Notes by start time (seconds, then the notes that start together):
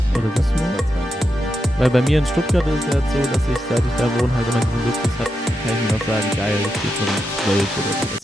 Already playing: A#3 D4 G4 D5 G5, riser
0.15 cross-stick, closed hi-hat
0.36 kick, closed hi-hat
0.58 closed hi-hat
0.79 kick, cross-stick, closed hi-hat
1.11 closed hi-hat
1.22 kick, closed hi-hat
1.54 closed hi-hat
1.64 kick, closed hi-hat
1.85 cross-stick, closed hi-hat
2.07 kick, closed hi-hat
2.28 closed hi-hat
2.49 kick, closed hi-hat
2.60 cross-stick
2.82 closed hi-hat
2.92 kick, closed hi-hat
3.24 closed hi-hat
3.34 kick, closed hi-hat
3.56 cross-stick, closed hi-hat
3.77 kick, closed hi-hat
3.98 closed hi-hat
4.19 kick, cross-stick, closed hi-hat
4.52 closed hi-hat
4.62 kick, closed hi-hat
4.94 closed hi-hat
5.04 kick, closed hi-hat
5.26 cross-stick, closed hi-hat
5.47 kick, closed hi-hat
5.68 closed hi-hat
5.90 kick, closed hi-hat
6.01 cross-stick
6.22 closed hi-hat
6.32 kick, closed hi-hat
6.65 cross-stick, closed hi-hat
6.75 C4 D5, kick, snare, closed hi-hat
6.96 closed hi-hat
7.07 snare
7.17 kick, closed hi-hat
7.39 snare, closed hi-hat
7.60 kick, snare, closed hi-hat
7.92 closed hi-hat
8.02 kick, closed hi-hat